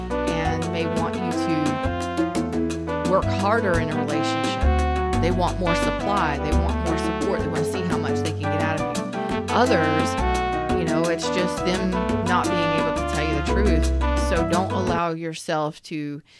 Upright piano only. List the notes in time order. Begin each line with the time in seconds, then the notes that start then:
0.10 B3 B4
0.45 F#4 F#5
0.79 B3 B4
1.14 A3 A4
1.31 E3 E4
1.66 A3 A4
1.83 C4 C5
2.18 F3 F4
2.35 A3 A4
2.52 E3 E4
2.87 B3 B4
3.23 E4 E5
3.56 B3 B4
3.92 G3 G4
4.09 E3 E4
4.44 G3 G4
4.63 C4 C5
4.96 F#3 F#4
5.14 A3 A4
5.31 E3 E4
5.66 B3 B4
6.00 E4 E5
6.35 B3 B4
6.70 A3 A4
6.87 F#3 F#4
7.21 A3 A4
7.39 C4 C5
7.74 F#3 F#4
7.91 A3 A4
8.09 D3 D4
8.43 G3 G4 G5
8.79 D4 D5 D6
9.13 G3 G4 G5
9.49 A3 A4 A5
9.65 E3 E4 E5
10.00 A3 A4 A5
10.18 A3 A4 A5
10.52 D#3 D#4 D#5
10.70 F#3 F#4 F#5
10.87 E3 E4 E5
11.23 B3 B4 B5
11.57 E4 E5 E6
11.92 B3 B4 B5
12.26 B3 B4 B5
12.44 F3 F4 F5
12.79 B3 B4 B5
12.96 D4 D5 D6
13.31 F3 F4 F5
13.48 B3 B4 B5
13.66 E3 E4 E5
14.01 B3 B4 B5
14.36 E4 E5 E6
14.70 B3 B4 B5